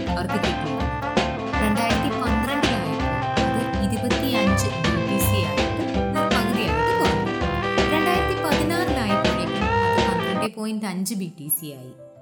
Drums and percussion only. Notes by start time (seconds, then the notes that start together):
0.07 kick, snare
0.29 snare
0.43 kick, snare, hi-hat pedal
0.65 snare
0.80 kick, snare
1.02 snare
1.17 kick, snare, hi-hat pedal
1.39 snare
1.46 snare
1.53 kick, snare
1.75 snare
1.90 kick, snare, hi-hat pedal
2.12 snare
2.27 kick, snare
2.49 snare
2.63 kick, snare, hi-hat pedal
2.85 snare
2.92 snare
2.99 kick, snare
3.22 snare
3.37 kick, snare, hi-hat pedal
3.59 snare
3.74 kick, snare
3.96 snare
4.10 kick, snare, hi-hat pedal
4.32 snare
4.40 snare
4.47 kick, snare
4.69 snare
4.84 kick, snare, hi-hat pedal
5.06 snare
5.21 kick, snare
5.42 snare
5.57 kick, snare, hi-hat pedal
5.79 snare
5.87 snare
5.94 kick, snare
6.17 snare
6.31 kick, snare, hi-hat pedal
6.53 snare
6.60 snare
6.67 kick, snare
6.90 snare
7.04 kick, snare, hi-hat pedal
7.26 snare
7.34 snare
7.41 kick, snare
7.63 snare
7.78 kick, snare, hi-hat pedal
8.00 snare
8.15 kick, snare
8.36 snare
8.51 kick, snare, hi-hat pedal
8.73 snare
8.80 snare
8.88 kick, snare
9.10 snare
9.24 kick, snare, hi-hat pedal
9.46 snare
9.54 snare
9.61 kick, snare
9.83 snare
9.98 kick, snare, hi-hat pedal
10.20 snare
10.27 snare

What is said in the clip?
അവർക്ക് കിട്ടിയിരുന്നത്. രണ്ടായിരത്തി പന്ത്രണ്ടിലായപ്പോൾ അത് ഇരുപത്തി അഞ്ച് ബി ടി സി ആയിട്ട് നേർപകുതിയായിട്ട് കുറഞ്ഞു. രണ്ടായിരത്തി പതിനാറിലായപ്പോഴേക്കും അത് പന്ത്രണ്ട് പോയിന്റ് അഞ്ച് ബി ടി സി ആയി.